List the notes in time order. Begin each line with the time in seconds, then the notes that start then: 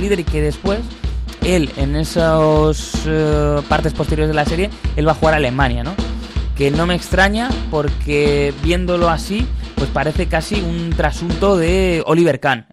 0.12 snare
0.27 kick, snare
0.50 snare
0.65 kick, snare, hi-hat pedal
0.89 snare
1.04 kick, snare
1.27 snare
1.42 kick, snare, hi-hat pedal
1.65 snare
1.72 snare
1.80 kick, snare
2.03 snare
2.10 snare
2.18 kick, snare, hi-hat pedal
2.41 snare
2.49 snare
2.56 kick, snare
2.79 snare
2.94 kick, snare, hi-hat pedal
3.17 snare
3.25 snare
3.32 kick, snare
3.56 snare
3.63 snare
3.70 kick, snare, hi-hat pedal
3.93 snare
4.01 snare
4.08 kick, snare
4.32 snare
4.39 snare
4.47 kick, snare, hi-hat pedal
4.70 snare
4.84 kick, snare
5.08 snare
5.22 kick, snare, hi-hat pedal
5.46 snare
5.61 kick, snare
5.84 snare
5.98 kick, snare, hi-hat pedal
6.21 snare
6.29 snare
6.36 kick, snare
6.59 snare
6.67 snare
6.74 kick, snare, hi-hat pedal
6.97 snare
7.04 snare
7.12 kick, snare
7.35 snare
7.42 snare
7.50 kick, snare, hi-hat pedal
7.73 snare
7.88 kick, snare
8.11 snare
8.18 snare
8.26 kick, snare, hi-hat pedal
8.48 snare
8.56 snare
8.63 kick, snare
8.86 snare
8.94 snare
9.01 kick, snare, hi-hat pedal
9.24 snare
9.32 snare
9.39 kick, snare
9.62 snare
9.77 kick, snare, hi-hat pedal
10.01 snare
10.08 snare
10.15 kick, snare
10.39 snare
10.53 kick, snare, hi-hat pedal
10.77 snare
10.92 kick, snare
11.15 snare
11.30 kick, snare, hi-hat pedal
11.53 snare
11.60 snare
11.68 kick, snare
11.91 snare
11.98 snare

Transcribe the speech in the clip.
líder y que después él en esas eh, partes posteriores de la serie él va a jugar a Alemania, ¿no? Que no me extraña porque viéndolo así pues parece casi un trasunto de Oliver Kahn